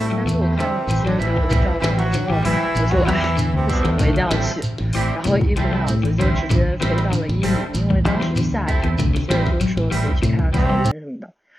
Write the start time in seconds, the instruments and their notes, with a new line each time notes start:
Already playing: fingered electric bass A2, clean electric guitar G3 C4 E4, trombone A3
0.11 clean electric guitar F#3
0.25 fingered electric bass E2, clean electric guitar E3, shekere
0.29 closed hi-hat
0.42 transistor combo organ C4 G4 B4
0.56 baritone saxophone C3, tenor saxophone C3, clean electric guitar D3 G3 E4, trombone C4, closed hi-hat, shekere
0.61 snare
0.87 fingered electric bass A1, clean electric guitar E3, transistor combo organ C4 G4 B4, closed hi-hat, shekere
1.04 fingered electric bass A1, baritone saxophone D3, tenor saxophone D3, clean electric guitar F#3, trombone D4, snare
1.18 fingered electric bass A1, baritone saxophone E3, tenor saxophone E3, clean electric guitar G3 C4 E4, trombone E4, closed hi-hat, shekere
1.37 muted clean electric guitar stroke, kick
1.50 fingered electric bass A1, clean electric guitar G3 C4 E4, muted clean electric guitar stroke, kick, closed hi-hat, shekere
1.80 fingered electric bass A1, baritone saxophone E3, clean electric guitar E3 G3 C4 E4, transistor combo organ C4 G4 B4, trombone E4, closed hi-hat, shekere
1.84 tenor saxophone E3, snare
1.97 tenor saxophone F#3, baritone saxophone F#3, trombone F#4, closed hi-hat
2.13 clean electric guitar D3, closed hi-hat, shekere
2.28 fingered electric bass A1, clean electric guitar E3, baritone saxophone G3, tenor saxophone G3, trombone G4
2.42 fingered electric bass A1, baritone saxophone E3, tenor saxophone E3, clean electric guitar F#3 G3 C4 E4, transistor combo organ C4 G4 B4, trombone E4, open hi-hat, shekere
2.61 muted fingered electric bass stroke
2.75 fingered electric bass A1, closed hi-hat, shekere
2.90 baritone saxophone F#3, tenor saxophone F#3, clean electric guitar G3, trombone F#4, kick
3.06 fingered electric bass E2, tenor saxophone E3, clean electric guitar F#3 G3 C4 E4, transistor combo organ C4 G4 D5, trombone E4, snare, closed hi-hat, shekere
3.10 baritone saxophone E3
3.22 clean electric guitar E3, snare
3.37 clean electric guitar D3, closed hi-hat, shekere
3.53 fingered electric bass D2, baritone saxophone C3, tenor saxophone C3, trombone C4
3.68 tenor saxophone B2, clean electric guitar G3 C4 E4, trombone B3, transistor combo organ C4 G4 D5, kick, closed hi-hat, shekere
3.72 baritone saxophone B2
3.84 fingered electric bass E2, baritone saxophone A2, clean electric guitar E3, trombone A3, snare, closed hi-hat
3.89 tenor saxophone A2
3.99 fingered electric bass D2, clean electric guitar C3, kick, closed hi-hat, shekere
4.14 clean electric guitar D3, closed hi-hat
4.31 fingered electric bass A1, clean electric guitar E3 G3 C4 E4, transistor combo organ C4 G4 A4, snare, closed hi-hat, shekere
4.62 muted fingered electric bass stroke, closed hi-hat, shekere
4.78 fingered electric bass A1, snare
4.93 fingered electric bass A1, clean electric guitar E3 C4 E4, transistor combo organ C4 G4 D5, open hi-hat, shekere
5.24 fingered electric bass A2, clean electric guitar C3, closed hi-hat, shekere
5.41 kick
5.56 fingered electric bass C2, clean electric guitar E3 G3 C4 E4, transistor combo organ C4 G4 A4, closed hi-hat, shekere
5.73 clean electric guitar G3 C4 E4
5.87 fingered electric bass A2, closed hi-hat, shekere
6.03 fingered electric bass A1, clean electric guitar E3, closed hi-hat
6.19 clean electric guitar D3 G3 C4 E4, transistor combo organ C4 G4 C5, kick, closed hi-hat, shekere
6.35 clean electric guitar C4 E4
6.50 fingered electric bass A1, clean electric guitar D3, kick, closed hi-hat, shekere
6.80 fingered electric bass A1, clean electric guitar E3 G3 C4 E4, transistor combo organ C4 G4 B4, snare, closed hi-hat, shekere
6.98 snare, closed hi-hat
7.12 clean electric guitar D3, closed hi-hat, shekere
7.29 fingered electric bass A1, snare
7.43 fingered electric bass A1, clean electric guitar F#3 G3 C4 E4, transistor combo organ C4 G4 A4, open hi-hat, shekere
7.60 muted fingered electric bass stroke
7.74 fingered electric bass A1, closed hi-hat, shekere
7.90 clean electric guitar G3, kick
8.04 fingered electric bass E2, clean electric guitar F#3 G3 E4, transistor combo organ C4 G4 C5, closed hi-hat, shekere
8.21 clean electric guitar E3, snare
8.36 clean electric guitar D3, closed hi-hat, shekere
8.52 fingered electric bass D2
8.67 transistor combo organ C4 G4 A4, clean electric guitar E4, kick, closed hi-hat, shekere
8.83 fingered electric bass E2, clean electric guitar E3 C4 E4, closed hi-hat
8.98 fingered electric bass D2, clean electric guitar C3, kick, closed hi-hat, shekere
9.15 clean electric guitar D3, snare, closed hi-hat
9.29 fingered electric bass A1, clean electric guitar E3 G3 C4 E4, transistor combo organ C4 G4 B4, snare, closed hi-hat, shekere
9.46 kick, snare
9.60 clean electric guitar F#3, muted fingered electric bass stroke, closed hi-hat, shekere
9.77 fingered electric bass A1, snare
9.90 fingered electric bass A1, clean electric guitar E3 G3 C4 E4, transistor combo organ C4 G4 B4, open hi-hat, shekere
10.08 kick
10.22 fingered electric bass A2, clean electric guitar C3, closed hi-hat, shekere
10.39 kick
10.52 fingered electric bass C2, baritone saxophone C3, clean electric guitar E3 G3 C4 E4, transistor combo organ C4 G4 B4, trombone C4, kick, closed hi-hat, shekere
10.57 tenor saxophone C3
10.70 clean electric guitar G3
10.85 fingered electric bass A2, closed hi-hat, shekere